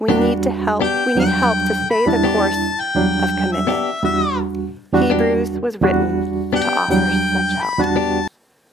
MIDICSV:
0, 0, Header, 1, 4, 480
1, 0, Start_track
1, 0, Key_signature, 1, "minor"
1, 0, Tempo, 715137
1, 62, Time_signature, 4, 2, 24, 8
1, 5556, End_track
2, 0, Start_track
2, 0, Title_t, "Harmonica"
2, 0, Program_c, 0, 22
2, 558, Note_on_c, 0, 79, 82
2, 783, Note_off_c, 0, 79, 0
2, 801, Note_on_c, 0, 79, 82
2, 1257, Note_off_c, 0, 79, 0
2, 1276, Note_on_c, 0, 83, 66
2, 1404, Note_on_c, 0, 81, 77
2, 1414, Note_off_c, 0, 83, 0
2, 1883, Note_on_c, 0, 79, 64
2, 1893, Note_off_c, 0, 81, 0
2, 2340, Note_off_c, 0, 79, 0
2, 2364, Note_on_c, 0, 76, 64
2, 2700, Note_off_c, 0, 76, 0
2, 2718, Note_on_c, 0, 76, 83
2, 2942, Note_off_c, 0, 76, 0
2, 4403, Note_on_c, 0, 79, 95
2, 4626, Note_off_c, 0, 79, 0
2, 4639, Note_on_c, 0, 79, 87
2, 5120, Note_on_c, 0, 83, 72
2, 5130, Note_off_c, 0, 79, 0
2, 5249, Note_on_c, 0, 81, 74
2, 5259, Note_off_c, 0, 83, 0
2, 5556, Note_off_c, 0, 81, 0
2, 5556, End_track
3, 0, Start_track
3, 0, Title_t, "Clean electric guitar"
3, 0, Program_c, 1, 27
3, 57, Note_on_c, 1, 59, 80
3, 61, Note_on_c, 1, 62, 74
3, 67, Note_on_c, 1, 67, 86
3, 207, Note_off_c, 1, 59, 0
3, 210, Note_off_c, 1, 62, 0
3, 212, Note_off_c, 1, 67, 0
3, 541, Note_on_c, 1, 59, 71
3, 546, Note_on_c, 1, 62, 68
3, 549, Note_on_c, 1, 67, 86
3, 689, Note_off_c, 1, 59, 0
3, 692, Note_off_c, 1, 62, 0
3, 693, Note_off_c, 1, 67, 0
3, 1500, Note_on_c, 1, 59, 67
3, 1506, Note_on_c, 1, 62, 71
3, 1510, Note_on_c, 1, 67, 80
3, 1649, Note_off_c, 1, 59, 0
3, 1652, Note_off_c, 1, 62, 0
3, 1654, Note_off_c, 1, 67, 0
3, 2464, Note_on_c, 1, 59, 72
3, 2470, Note_on_c, 1, 62, 75
3, 2474, Note_on_c, 1, 67, 82
3, 2611, Note_off_c, 1, 59, 0
3, 2614, Note_off_c, 1, 62, 0
3, 2615, Note_off_c, 1, 67, 0
3, 3423, Note_on_c, 1, 59, 72
3, 3431, Note_on_c, 1, 62, 89
3, 3434, Note_on_c, 1, 67, 76
3, 3571, Note_off_c, 1, 59, 0
3, 3574, Note_off_c, 1, 62, 0
3, 3576, Note_off_c, 1, 67, 0
3, 4381, Note_on_c, 1, 59, 79
3, 4386, Note_on_c, 1, 62, 78
3, 4390, Note_on_c, 1, 67, 72
3, 4530, Note_off_c, 1, 59, 0
3, 4533, Note_off_c, 1, 62, 0
3, 4534, Note_off_c, 1, 67, 0
3, 5341, Note_on_c, 1, 59, 70
3, 5346, Note_on_c, 1, 62, 77
3, 5351, Note_on_c, 1, 67, 70
3, 5491, Note_off_c, 1, 59, 0
3, 5493, Note_off_c, 1, 62, 0
3, 5496, Note_off_c, 1, 67, 0
3, 5556, End_track
4, 0, Start_track
4, 0, Title_t, "Reed electric piano"
4, 0, Program_c, 2, 4
4, 55, Note_on_c, 2, 40, 72
4, 61, Note_on_c, 2, 55, 80
4, 62, Note_on_c, 2, 62, 73
4, 67, Note_on_c, 2, 66, 81
4, 576, Note_off_c, 2, 40, 0
4, 578, Note_off_c, 2, 55, 0
4, 579, Note_off_c, 2, 62, 0
4, 581, Note_off_c, 2, 66, 0
4, 775, Note_on_c, 2, 40, 66
4, 778, Note_on_c, 2, 55, 54
4, 784, Note_on_c, 2, 62, 60
4, 787, Note_on_c, 2, 54, 78
4, 1210, Note_off_c, 2, 40, 0
4, 1212, Note_off_c, 2, 55, 0
4, 1214, Note_off_c, 2, 62, 0
4, 1216, Note_off_c, 2, 54, 0
4, 1381, Note_on_c, 2, 40, 65
4, 1385, Note_on_c, 2, 55, 67
4, 1391, Note_on_c, 2, 62, 64
4, 1394, Note_on_c, 2, 64, 70
4, 1811, Note_off_c, 2, 40, 0
4, 1813, Note_off_c, 2, 55, 0
4, 1816, Note_off_c, 2, 62, 0
4, 1818, Note_off_c, 2, 64, 0
4, 1977, Note_on_c, 2, 40, 72
4, 1984, Note_on_c, 2, 55, 60
4, 1985, Note_on_c, 2, 62, 68
4, 1991, Note_on_c, 2, 54, 76
4, 2496, Note_off_c, 2, 40, 0
4, 2500, Note_off_c, 2, 55, 0
4, 2500, Note_off_c, 2, 62, 0
4, 2504, Note_off_c, 2, 54, 0
4, 2701, Note_on_c, 2, 40, 69
4, 2704, Note_on_c, 2, 55, 62
4, 2711, Note_on_c, 2, 62, 57
4, 2715, Note_on_c, 2, 66, 70
4, 3133, Note_off_c, 2, 40, 0
4, 3135, Note_off_c, 2, 55, 0
4, 3138, Note_off_c, 2, 62, 0
4, 3140, Note_off_c, 2, 66, 0
4, 3305, Note_on_c, 2, 40, 87
4, 3310, Note_on_c, 2, 55, 76
4, 3313, Note_on_c, 2, 62, 81
4, 3318, Note_on_c, 2, 66, 96
4, 3734, Note_off_c, 2, 40, 0
4, 3736, Note_off_c, 2, 55, 0
4, 3738, Note_off_c, 2, 62, 0
4, 3740, Note_off_c, 2, 66, 0
4, 3905, Note_on_c, 2, 40, 92
4, 3910, Note_on_c, 2, 55, 80
4, 3912, Note_on_c, 2, 62, 70
4, 3917, Note_on_c, 2, 66, 103
4, 4421, Note_off_c, 2, 40, 0
4, 4424, Note_off_c, 2, 55, 0
4, 4425, Note_off_c, 2, 62, 0
4, 4427, Note_off_c, 2, 66, 0
4, 4621, Note_on_c, 2, 40, 76
4, 4626, Note_on_c, 2, 55, 67
4, 4632, Note_on_c, 2, 62, 65
4, 4636, Note_on_c, 2, 54, 80
4, 5055, Note_off_c, 2, 40, 0
4, 5057, Note_off_c, 2, 55, 0
4, 5060, Note_off_c, 2, 62, 0
4, 5062, Note_off_c, 2, 54, 0
4, 5222, Note_on_c, 2, 40, 69
4, 5224, Note_on_c, 2, 55, 61
4, 5230, Note_on_c, 2, 62, 72
4, 5234, Note_on_c, 2, 66, 80
4, 5556, Note_off_c, 2, 40, 0
4, 5556, Note_off_c, 2, 55, 0
4, 5556, Note_off_c, 2, 62, 0
4, 5556, Note_off_c, 2, 66, 0
4, 5556, End_track
0, 0, End_of_file